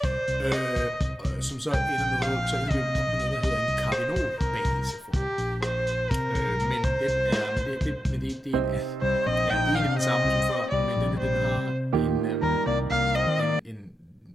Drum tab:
HH |xxxxxxx|xxxxxxx|xxxxxxx|xxxxxxx|
SD |--r----|--r----|--r----|--r----|
BD |o--ooo-|o---oo-|o--ooo-|o---oo-|

HH |xxxxxxx|-------|-------|-------|
SD |--o----|-------|-------|-------|
BD |o--ooo-|-------|-------|-------|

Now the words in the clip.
Øh, som så ender, noget, så ender vi op med noget, der hedder en carbinolbaseform. Øh, men den er, men det, det, men det, det er en, ja, det er egentlig den samme som før, men den her, den har en, øhm, en, en,